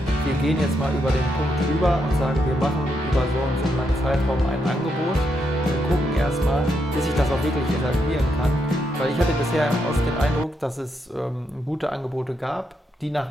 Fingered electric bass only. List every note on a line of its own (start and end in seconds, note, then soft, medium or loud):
0.08 0.31 D2 medium
0.32 0.56 D2 loud
0.58 0.81 E2 medium
0.84 1.07 D2 medium
1.09 1.33 D2 loud
1.35 1.82 D2 medium
1.85 2.09 D3 medium
2.11 2.35 D3 medium
2.36 3.09 D2 medium
3.12 3.84 C2 loud
3.89 4.13 C2 medium
4.14 4.38 C2 medium
4.39 5.11 C3 loud
5.15 5.39 D2 loud
5.42 5.88 D2 medium
5.91 6.15 D3 medium
6.16 6.40 D3 medium
6.42 7.14 D2 medium
7.17 7.89 D2 medium
7.94 8.18 D2 medium
8.19 8.43 D2 medium
8.45 9.16 D3 loud
9.21 9.92 A#2 loud
9.97 10.08 A#2 medium
10.21 10.44 A#2 medium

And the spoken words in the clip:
wir gehen jetzt mal über den Punkt drüber und sagen, wir machen über so und so einen langen Zeitraum ein Angebot und gucken erstmal, bis sich das auch wirklich etablieren kann. Weil ich hatte bisher oft den Eindruck, dass es ähm, gute Angebote gab, die nach